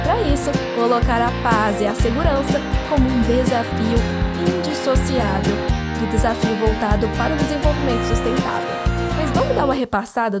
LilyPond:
<<
  \new Staff \with { instrumentName = "Harmonica" } { \time 4/4 \key bes \dorian \tempo 4 = 122 r1 | r1 | r1 | r1 |
ees''4 c''16 f''16 ees''8 f''4 r4 | }
  \new Staff \with { instrumentName = "Steel-string acoustic guitar" } { \time 4/4 \key bes \dorian <bes, f bes c' f'>8. <bes c' f'>16 <bes, f bes c' f'>8 <f bes c' f'>8. <bes c' f'>16 <f bes c' f'>8 <bes, f bes c' f'>8. <bes c' f'>16 | <c ees c' ees' g'>8. <c' ees' g'>16 <c ees c' ees' g'>8 <ees c' ees' g'>16 <c' ees' g'>8 <c' ees' g'>16 <ees c' ees' g'>8 <c ees c' ees' g'>8. <c' ees' g'>16 | <f, c f aes c' aes'>16 <f aes c' aes'>8 <f aes c' aes'>16 <f, c f aes c' aes'>8 <f aes c' aes'>16 <f aes c' aes'>8 <f aes c' aes'>16 <f aes c' aes'>8 <f, c f aes c' aes'>8 <ees bes ees' g'>8~ | <ees bes ees' g'>8. <bes ees' g'>16 <ees bes ees' g'>8 <ees bes ees' g'>8. <bes ees' g'>16 <ees bes ees' g'>8 <ees bes ees' g'>8 <bes, f bes c' f'>8~ |
<bes, f bes c' f'>8. <bes c' f'>16 <bes, f bes c' f'>8 <f bes c' f'>8. <bes c' f'>16 <f bes c' f'>8 <bes, f bes c' f'>8. <bes c' f'>16 | }
  \new Staff \with { instrumentName = "Overdriven electric guitar" } { \time 4/4 \key bes \dorian <bes, f bes c' f'>4 <bes, f bes c' f'>4. <bes, f bes c' f'>4 r8 | <c ees g c' g'>4. <c ees g c' g'>4. <c ees g c' g'>4 | <f, c f aes c' aes'>4. <f, c f aes c' aes'>4. <f, c f aes c' aes'>8 <ees bes ees' g'>8~ | <ees bes ees' g'>4 <ees bes ees' g'>4. <ees bes ees' g'>4 <bes, f bes c' f'>8~ |
<bes, f bes c' f'>4 <bes, f bes c' f'>4. <bes, f bes c' f'>4 r8 | }
  \new Staff \with { instrumentName = "Fingered electric bass" } { \clef bass \time 4/4 \key bes \dorian bes,,4. r8 bes,,8 bes,,4. | c,2 c,8 c,8 g,8 f,8 | f,2 f,8 d,4 ees,8~ | ees,4. r8 ees,8 c,4 bes,,8~ |
bes,,4. r8 bes,,8 bes,,4. | }
  \new DrumStaff \with { instrumentName = "Drums" } \drummode { \time 4/4 hh8 bd16 sn16 <hh sn>4 <hh bd>4 <hh sn>8. sn16 | <hh bd>8 bd8 <hh sn>8 bd8 <hh bd>4 <hh sn>8. sn16 | <hh bd>8 bd8 <hh sn>4 <hh bd>4 <hh sn>8 bd8 | hh8 bd8 <hh sn>8 bd8 <hh bd>4 <hh sn>8 bd16 sn16 |
hh8 bd8 <hh sn>4 <hh bd>4 <hh sn>4 | }
>>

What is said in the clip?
para isso, colocar a paz e a segurança como um desafio indissociável do desafio voltado para o desenvolvimento sustentável. Mas vamos dar uma repassada